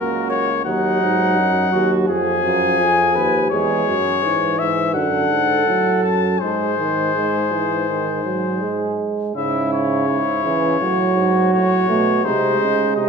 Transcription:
Already playing: C#2 A#3 F#4 A#4
0.30 C#5
0.65 D#2 F#3 D#4 F#5
1.01 G#2
1.38 F#2
1.72 D#2 F#4
2.08 F2 F3 G#4 G#5
2.44 F#2
2.80 F2
3.15 D#2 B4
3.51 E2 G#3 G#4 C#5
3.87 F#2
4.22 G#2 E3
4.59 G#2 E5
4.94 F#2 D3 A4 F#5
5.30 G#2
5.66 A2 F#3
6.04 F#2 A5
6.40 G#2 G#3 G#4 C5
6.78 D#3
7.15 G#3
7.51 E3
7.88 D#3
8.25 F#3
8.62 G#3
9.36 G#2 C#3 E4 E5
9.73 C#5
10.09 G#2 E4
10.44 C#3 E3
10.80 A2 F#3 F#4
11.17 G#2
11.53 A2 C#5
11.88 B2 A3
12.25 C3 G#3 D#4 C5
12.60 C#3
12.96 C3 D#4 D#5

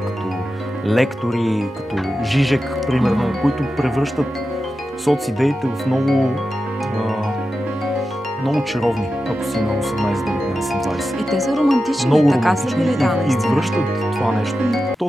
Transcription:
Already playing: G#2 F#4
0.02 D#4 A#4
0.17 F#4 A#5
0.31 A#4 F#5 G#5
0.46 C#4
0.60 C4 C5 D#5
0.75 C#4
0.89 C4 C#5
1.03 G#4 C5
1.18 A#4 C#6
1.32 A#4 A#5
1.46 C4
1.61 G#4 C5 G#5
1.75 D#2 D#4 F#4 A#4
1.90 F4 G#5
2.04 G#4 F5 F#5
2.19 C#4
2.33 C4 C5 D#5
2.48 C#4
2.62 C4 C#5 F5
2.76 F#4 C5
2.91 G#4 C6
3.04 F#4 A#4 G#5
3.20 C4
3.34 F#4 C5 F#5
3.49 D#4 A#4
3.63 F4 G#5
3.78 G#4 F5 F#5
3.92 C#4
4.06 C4 C5 D#5
4.21 C#4
4.35 C4 C#5 F5
4.50 F#4 C5
4.64 G#4 C6
4.79 F#4 A#4 G#5
4.93 C4
5.07 F#4 C5 F#5
5.21 G#2 D#4 F#4 A#4
5.36 F#4 A#5
5.50 A#4 F#5 G#5
5.65 C#4
5.79 C4 C5 D#5
5.94 C#4
6.08 C4 C#5 F#5
6.22 G#4 C5
6.37 A#4 C#6
6.51 G#4 A#4 A#5
6.66 C4
6.79 G#4 C5 G#5
6.94 D#4 A#4
7.09 F#4 A#5
7.23 A#4 F#5 G#5
7.38 C#4
7.52 C4 C5 D#5
7.67 C#4
7.81 C4 C#5 F#5
7.95 G#4 C5
8.10 A#4 C#6
8.25 G#4 A#4 A#5
8.39 C4
8.54 G#4 C5 G#5
8.68 C#2 D#4 F4 A#4
8.82 F4 A#5
8.97 A#4 F5 G#5
9.12 C#4
9.26 C4 C5 D#5
9.41 C#4
9.54 C4 C#5 F5
9.69 G#4 C5
9.84 A#4 C#6
9.97 G#4 A#4 A#5
10.13 C4
10.27 G#4 C5 G#5
10.40 D#4 A#4
10.56 F4 A#5
10.69 A#4 F5 G#5
10.85 C#4
10.98 C4 C5 D#5
11.14 C#4
11.27 C4 C#5 F5
11.41 G#4 C5
11.57 A#4 C#6
11.71 G#4 A#4 A#5
11.86 C4
12.00 G#4 C5 G#5
12.14 G#2 D#4 F#4 A#4
12.28 F#4 A#5
12.43 A#4 F#5 G#5
12.58 C#4
12.71 C4 C5 D#5
12.86 C#4
13.00 C4 C#5 F#5
13.15 G#4 C5
13.29 A#4 C#6
13.43 G#4 A#4 A#5
13.58 C4
13.72 G#4 C5 G#5
13.87 D#4 A#4
14.01 F#4 A#5
14.16 A#4 F#5 G#5
14.31 C#4
14.44 C4 C5 D#5
14.60 C#4
14.73 C4 C#5 F#5
14.87 G#4 C5

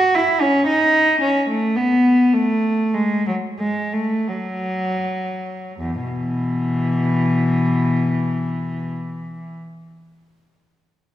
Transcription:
Already playing: F#4
0.14 E4
0.41 C#4
0.67 D#4
1.21 C#4
1.49 A3
1.76 B3
2.33 A3
2.94 G#3
3.27 F#3
3.59 G#3
3.93 A3
4.27 F#3
5.79 E2
6.02 B2 E3

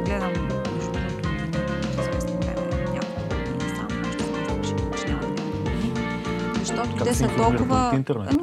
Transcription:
Already playing: G3 C4 D#4 A#4
0.06 muted clean electric guitar stroke, kick, closed hi-hat
0.20 G3 C4 D#4 C5, closed hi-hat
0.35 C2 G3 C4 D#4 C5, kick, closed hi-hat
0.49 G3 C4 D#4 C5, muted clean electric guitar stroke, closed hi-hat
0.64 G#1 F#3 C4 F4 A#4, snare, closed hi-hat
0.79 A#1, muted clean electric guitar stroke, snare
0.94 F#1 F#3 C4 F4 A#4, kick, closed hi-hat
1.09 G#1, muted clean electric guitar stroke, closed hi-hat
1.23 C#2 G#3 D#4 F4 C5, kick, closed hi-hat
1.39 closed hi-hat
1.53 C#2 F3 G#3 C#4 D#4 F4 C5, closed hi-hat
1.68 G#3 D#4 F4 C5, snare, closed hi-hat
1.82 C2, muted clean electric guitar stroke, snare, closed hi-hat
1.97 F3 G#3 C#4 D#4 F4 C5 C#5, closed hi-hat
2.12 A#1, muted clean electric guitar stroke, kick, closed hi-hat
2.27 muted clean electric guitar stroke, closed hi-hat
2.42 kick, closed hi-hat
2.55 F3 C#4 D#4 C5, muted clean electric guitar stroke, closed hi-hat
2.71 C2 G#3 D#4 F4 C#5, kick, closed hi-hat
2.86 C#5 A#5, muted clean electric guitar stroke, closed hi-hat
3.01 C5 G#5, snare, closed hi-hat
3.15 G#1 G#4 F5, muted clean electric guitar stroke, snare
3.29 A#1 G3 A#3 C4 D4 G4 A#4 D5, kick, closed hi-hat
3.45 F1, muted clean electric guitar stroke, closed hi-hat
3.59 A#1 A#3 D4 G4 C5, closed hi-hat
3.75 closed hi-hat
3.89 A#1 A#3 D4 G4 D5, closed hi-hat
4.04 A#3 D4 G4 C5, snare, closed hi-hat
4.18 A1 G3 C4 D4 A#4, muted clean electric guitar stroke, snare, closed hi-hat
4.33 A#3 D4 G4 C5, closed hi-hat
4.48 G1 G3 C4 D4 A4, muted clean electric guitar stroke, kick, closed hi-hat
4.62 G3 C4 D4 A#4, muted clean electric guitar stroke, closed hi-hat
4.77 muted clean electric guitar stroke, kick, closed hi-hat
4.92 A#3 D4 G4 D5, closed hi-hat
5.06 A1 A#3 D4 G4 D5, kick, closed hi-hat
5.21 G3 C4 D4 A#4, muted clean electric guitar stroke, closed hi-hat
5.37 snare, closed hi-hat
5.51 G1, muted clean electric guitar stroke, snare
5.65 A#1 G3 A3 A#3 F4 A4 D5, kick, closed hi-hat
5.72 A#3
5.80 F1, muted clean electric guitar stroke, closed hi-hat
5.95 A#1 A#3 F4 A4 D5, closed hi-hat
6.10 closed hi-hat
6.24 A#1 G3 A#3 F4 A4 D5, closed hi-hat
6.39 A#3 F4 A4 D5, snare, closed hi-hat
6.54 A1, muted clean electric guitar stroke, snare, closed hi-hat
6.68 G3 A#3 F4 A4 F5, closed hi-hat
6.84 G1, muted clean electric guitar stroke, closed hi-hat
6.98 muted clean electric guitar stroke, closed hi-hat
7.13 muted clean electric guitar stroke, kick, closed hi-hat
7.27 A#1 G3 A#3 F4 A4 D5, closed hi-hat
7.42 A1 A#3 F4 A4 F5, kick, closed hi-hat
7.57 A#1, muted clean electric guitar stroke, closed hi-hat
7.72 kick, snare
8.30 G1 G3 A#3 F4 A4, muted clean electric guitar stroke, kick, closed hi-hat, crash

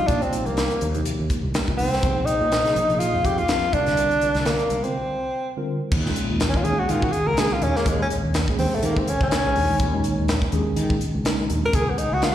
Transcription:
Already playing: C3 F3 A#3 D#4 G4
0.07 A#2 D4, kick, closed hi-hat
0.22 C4, closed hi-hat
0.32 C3 F3 A#3 D#4 G4, muted fretless electric bass stroke, closed hi-hat
0.46 C2 A#3, closed hi-hat
0.57 snare, closed hi-hat
0.71 closed hi-hat
0.81 D#2, closed hi-hat
0.94 C3 F3 A#3 D#4 G4, closed hi-hat
1.06 closed hi-hat
1.19 D#2
1.30 kick, closed hi-hat
1.43 C2
1.54 snare, closed hi-hat
1.67 C3 F3 A#3 D#4 F4, kick
1.77 C2 C4, open hi-hat
1.93 snare
2.03 A#1 C3 F3 A#3 D#4 G#4, kick, closed hi-hat
2.25 D#4, closed hi-hat
2.41 A#2
2.52 snare, closed hi-hat
2.64 C3 F3 A#3 D#4 G#4, muted fretless electric bass stroke, snare, closed hi-hat
2.75 A#1, closed hi-hat
2.89 C3 F3 A#3 D#4 G#4, closed hi-hat
2.99 F4, closed hi-hat
3.13 F2
3.25 G4, kick, closed hi-hat
3.38 F4, closed hi-hat
3.48 F2, snare, closed hi-hat
3.73 C2 D3 G3 C4 D4 F4 A#4, kick, closed hi-hat
3.86 snare, closed hi-hat
3.97 closed hi-hat
4.11 closed hi-hat
4.21 D3 G3 C4 F4 A#4, muted fretless electric bass stroke, closed hi-hat
4.35 C2, snare, closed hi-hat
4.45 A#3, snare, closed hi-hat
4.59 closed hi-hat
4.70 C2, closed hi-hat
4.84 D3 G3 C4 F4 A#4, closed hi-hat
5.57 D3 G3 C4 F4 A#4
5.91 D#2, kick, crash
6.05 A#2 D#3 G#3 C#4 F4, snare
6.16 muted fretless electric bass stroke, closed hi-hat
6.29 D#2
6.40 snare, closed hi-hat
6.50 C#4
6.54 F4, kick
6.64 D#2 A#2 D#3 G#3 C#4 G#4, closed hi-hat
6.80 F#4
6.89 D#3 F4, closed hi-hat
7.02 F#4, kick
7.12 G#4, muted fretless electric bass stroke, closed hi-hat
7.27 C#2 A#4
7.37 A#2 D#3 G#3 C#4 F4 G#4, snare, closed hi-hat
7.51 F4, muted fretless electric bass stroke
7.61 D#2 C#4, closed hi-hat
7.75 A#2 D#3 G#3 A#3 C#4 G#4, snare
7.86 D#2 G#3, kick, closed hi-hat
8.02 C#4
8.10 closed hi-hat
8.24 D#2
8.34 snare, closed hi-hat
8.47 A#2 D#3 G#3 C#4 G#4, kick
8.59 D#2 C4, open hi-hat
8.72 A3, muted fretless electric bass stroke
8.83 D#3 A#3, closed hi-hat
8.97 C4, kick
9.07 C#4, muted fretless electric bass stroke, closed hi-hat
9.20 C#2 C#4, kick
9.31 snare, closed hi-hat
9.44 A#2 D#3 G#3 C#4 G#4, muted fretless electric bass stroke
9.56 D#2, open hi-hat
9.69 A#2 D#3 G#3 C#4 D#4
9.79 D#2, kick, closed hi-hat
9.93 A#2 D#3 G#3 C#4 D#4
10.04 closed hi-hat
10.18 D#2
10.28 snare, closed hi-hat
10.42 kick
10.52 D#2 A#2 D#3 G#3 C#4 G#4, closed hi-hat
10.66 muted fretless electric bass stroke
10.76 D#3, closed hi-hat
10.90 kick
11.01 muted fretless electric bass stroke, closed hi-hat
11.15 C#2
11.24 A#2 D#3 G#3 C#4 D#4, snare, closed hi-hat
11.39 muted fretless electric bass stroke
11.50 D#2, closed hi-hat
11.62 A#2 D#3 G#3 C#4 F4 A#4
11.73 C#2 G#4, kick, closed hi-hat
11.90 B3
11.98 D#4, muted fretless electric bass stroke, closed hi-hat
12.12 C#2 F#4
12.22 F4, snare, closed hi-hat

